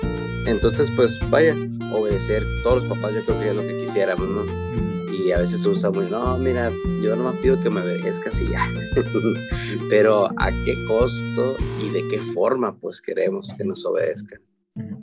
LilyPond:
<<
  \new Staff \with { instrumentName = "Lead electric guitar" } { \time 7/8 \key f \mixolydian \tempo 4 = 101 bes'16 bes'8 c''8 bes'8 c''16 f'8 g'8 f'8 | bes'2 f'8 g'8 f'8 | g'8 a'8 a'8 g'8 f'8 g'8 f'8~ | f'8. g'8. a'8 a'8 bes'8 a'8 |
bes'16 bes'8 c''8 bes'8 c''16 f'8 g'8 f'8 | bes'2 <f' g'>8 g'8 f'8 | }
  \new Staff \with { instrumentName = "Tine electric piano" } { \time 7/8 \key f \mixolydian <bes, bes d' a'>8 r2. | r4 <bes, bes d' bes'>8 r8 <bes, bes d' a'>8 d''8 g''8 | r2. r8 | r2. r8 |
r2. r8 | r2. r8 | }
  \new Staff \with { instrumentName = "Upright bass" } { \clef bass \time 7/8 \key f \mixolydian bes,,4 bes,4 bes,4. | bes,,4 bes,4 bes,4. | f,4 f4 f4. | f,4 f4 f4. |
bes,,4 bes,4 bes,4. | bes,,4 bes,4 bes,4. | }
>>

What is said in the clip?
entonces, pues vaya, obedecer. Todos los papás yo creo que es lo que quisiéramos, ¿no? Y a veces se usa muy, no, mira, yo nomás pido que me obedezcas y ya. Pero ¿a qué costo y de qué forma pues queremos que nos obedezcan?